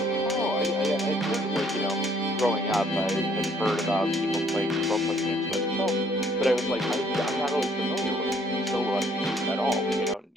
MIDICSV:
0, 0, Header, 1, 6, 480
1, 0, Start_track
1, 0, Key_signature, 0, "minor"
1, 0, Tempo, 697674
1, 1888, Time_signature, 4, 2, 24, 8
1, 6974, End_track
2, 0, Start_track
2, 0, Title_t, "Soft synth lead"
2, 0, Program_c, 0, 80
2, 0, Note_on_c, 0, 72, 93
2, 308, Note_off_c, 0, 72, 0
2, 354, Note_on_c, 0, 72, 88
2, 661, Note_off_c, 0, 72, 0
2, 2755, Note_on_c, 0, 64, 91
2, 3731, Note_off_c, 0, 64, 0
2, 3808, Note_on_c, 0, 71, 92
2, 4145, Note_off_c, 0, 71, 0
2, 4186, Note_on_c, 0, 71, 89
2, 4497, Note_off_c, 0, 71, 0
2, 6587, Note_on_c, 0, 69, 92
2, 6974, Note_off_c, 0, 69, 0
2, 6974, End_track
3, 0, Start_track
3, 0, Title_t, "Synth drone"
3, 0, Program_c, 1, 95
3, 0, Note_on_c, 1, 55, 69
3, 0, Note_on_c, 1, 67, 76
3, 6974, Note_off_c, 1, 55, 0
3, 6974, Note_off_c, 1, 67, 0
3, 6974, End_track
4, 0, Start_track
4, 0, Title_t, "Violin section"
4, 0, Program_c, 2, 48
4, 0, Note_on_c, 2, 55, 65
4, 0, Note_on_c, 2, 67, 68
4, 3808, Note_off_c, 2, 55, 0
4, 3808, Note_off_c, 2, 67, 0
4, 3817, Note_on_c, 2, 55, 68
4, 3817, Note_on_c, 2, 67, 72
4, 6974, Note_off_c, 2, 55, 0
4, 6974, Note_off_c, 2, 67, 0
4, 6974, End_track
5, 0, Start_track
5, 0, Title_t, "Tonewheel organ"
5, 0, Program_c, 3, 16
5, 0, Note_on_c, 3, 55, 67
5, 0, Note_on_c, 3, 60, 61
5, 0, Note_on_c, 3, 62, 58
5, 0, Note_on_c, 3, 69, 74
5, 1856, Note_off_c, 3, 55, 0
5, 1864, Note_off_c, 3, 60, 0
5, 1872, Note_off_c, 3, 62, 0
5, 1872, Note_on_c, 3, 52, 61
5, 1878, Note_off_c, 3, 69, 0
5, 1887, Note_on_c, 3, 59, 60
5, 1900, Note_on_c, 3, 60, 59
5, 1917, Note_on_c, 3, 67, 69
5, 3776, Note_off_c, 3, 52, 0
5, 3783, Note_off_c, 3, 59, 0
5, 3790, Note_off_c, 3, 60, 0
5, 3791, Note_on_c, 3, 55, 65
5, 3798, Note_off_c, 3, 67, 0
5, 3805, Note_on_c, 3, 59, 58
5, 3821, Note_on_c, 3, 60, 59
5, 3837, Note_on_c, 3, 69, 70
5, 6974, Note_off_c, 3, 55, 0
5, 6974, Note_off_c, 3, 59, 0
5, 6974, Note_off_c, 3, 60, 0
5, 6974, Note_off_c, 3, 69, 0
5, 6974, End_track
6, 0, Start_track
6, 0, Title_t, "Drums"
6, 206, Note_on_c, 9, 42, 58
6, 275, Note_off_c, 9, 42, 0
6, 446, Note_on_c, 9, 42, 78
6, 515, Note_off_c, 9, 42, 0
6, 584, Note_on_c, 9, 42, 36
6, 652, Note_off_c, 9, 42, 0
6, 683, Note_on_c, 9, 42, 58
6, 752, Note_off_c, 9, 42, 0
6, 832, Note_on_c, 9, 38, 34
6, 901, Note_off_c, 9, 38, 0
6, 924, Note_on_c, 9, 42, 74
6, 992, Note_off_c, 9, 42, 0
6, 1073, Note_on_c, 9, 38, 50
6, 1142, Note_off_c, 9, 38, 0
6, 1165, Note_on_c, 9, 42, 56
6, 1233, Note_off_c, 9, 42, 0
6, 1306, Note_on_c, 9, 42, 35
6, 1375, Note_off_c, 9, 42, 0
6, 1404, Note_on_c, 9, 42, 72
6, 1473, Note_off_c, 9, 42, 0
6, 1645, Note_on_c, 9, 42, 56
6, 1714, Note_off_c, 9, 42, 0
6, 1883, Note_on_c, 9, 42, 75
6, 1952, Note_off_c, 9, 42, 0
6, 2126, Note_on_c, 9, 42, 57
6, 2195, Note_off_c, 9, 42, 0
6, 2365, Note_on_c, 9, 42, 75
6, 2434, Note_off_c, 9, 42, 0
6, 2516, Note_on_c, 9, 38, 30
6, 2585, Note_off_c, 9, 38, 0
6, 2606, Note_on_c, 9, 42, 60
6, 2675, Note_off_c, 9, 42, 0
6, 2845, Note_on_c, 9, 42, 72
6, 2914, Note_off_c, 9, 42, 0
6, 2985, Note_on_c, 9, 42, 38
6, 3054, Note_off_c, 9, 42, 0
6, 3085, Note_on_c, 9, 42, 59
6, 3154, Note_off_c, 9, 42, 0
6, 3234, Note_on_c, 9, 38, 31
6, 3303, Note_off_c, 9, 38, 0
6, 3325, Note_on_c, 9, 46, 64
6, 3393, Note_off_c, 9, 46, 0
6, 3564, Note_on_c, 9, 42, 53
6, 3633, Note_off_c, 9, 42, 0
6, 3805, Note_on_c, 9, 42, 78
6, 3874, Note_off_c, 9, 42, 0
6, 4046, Note_on_c, 9, 42, 56
6, 4115, Note_off_c, 9, 42, 0
6, 4286, Note_on_c, 9, 42, 73
6, 4355, Note_off_c, 9, 42, 0
6, 4426, Note_on_c, 9, 42, 34
6, 4495, Note_off_c, 9, 42, 0
6, 4527, Note_on_c, 9, 42, 58
6, 4596, Note_off_c, 9, 42, 0
6, 4677, Note_on_c, 9, 38, 36
6, 4745, Note_off_c, 9, 38, 0
6, 4767, Note_on_c, 9, 42, 77
6, 4835, Note_off_c, 9, 42, 0
6, 4916, Note_on_c, 9, 38, 51
6, 4985, Note_off_c, 9, 38, 0
6, 5007, Note_on_c, 9, 42, 61
6, 5076, Note_off_c, 9, 42, 0
6, 5145, Note_on_c, 9, 42, 35
6, 5214, Note_off_c, 9, 42, 0
6, 5246, Note_on_c, 9, 42, 71
6, 5315, Note_off_c, 9, 42, 0
6, 5486, Note_on_c, 9, 42, 58
6, 5555, Note_off_c, 9, 42, 0
6, 5725, Note_on_c, 9, 42, 78
6, 5794, Note_off_c, 9, 42, 0
6, 5965, Note_on_c, 9, 42, 53
6, 6034, Note_off_c, 9, 42, 0
6, 6204, Note_on_c, 9, 42, 76
6, 6273, Note_off_c, 9, 42, 0
6, 6356, Note_on_c, 9, 38, 30
6, 6425, Note_off_c, 9, 38, 0
6, 6445, Note_on_c, 9, 42, 62
6, 6514, Note_off_c, 9, 42, 0
6, 6687, Note_on_c, 9, 42, 77
6, 6756, Note_off_c, 9, 42, 0
6, 6826, Note_on_c, 9, 42, 39
6, 6894, Note_off_c, 9, 42, 0
6, 6926, Note_on_c, 9, 42, 60
6, 6974, Note_off_c, 9, 42, 0
6, 6974, End_track
0, 0, End_of_file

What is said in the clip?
like, oh, I, I, I've heard of like, you know, growing up, I had heard about people playing role playing games by themselves, but I was like, I, I'm not really familiar with solo RPGs at all. Like, I don't